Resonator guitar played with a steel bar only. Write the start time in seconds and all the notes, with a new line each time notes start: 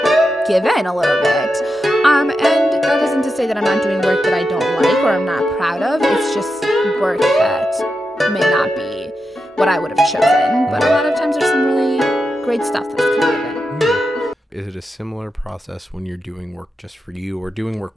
0.05 C#5 E5
1.03 B4 D5
1.25 A4 D5
1.36 C#5
1.84 F#4 A4
2.44 C#5 E5
2.83 B4 D5
3.22 C#5
3.65 A4 C#5
4.03 G#4 B4
4.24 F#4 A4
4.60 G#4 B4
4.83 A4 C#5
6.03 E4 G#4
6.62 G#4 B4
7.22 C#5 E5
8.20 B4 D5
8.41 A4 D5
8.52 C#5
9.98 E5 G#5
10.22 D5 F#5
10.81 B4 E5
11.41 F#4 A4
12.01 G#4 C#5
12.98 G#4 B4
13.21 E4 G#4
13.81 G#4 B4
14.28 A4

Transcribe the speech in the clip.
give in a little bit. Um, and that isn't to say that I'm not doing work that I don't like or I'm not proud of. It's just work that may not be what I would have chosen. But a Mhm. lot of times there's some really great stuff that has come out of it. Yeah. Is it a similar process when you're doing work just for you or doing work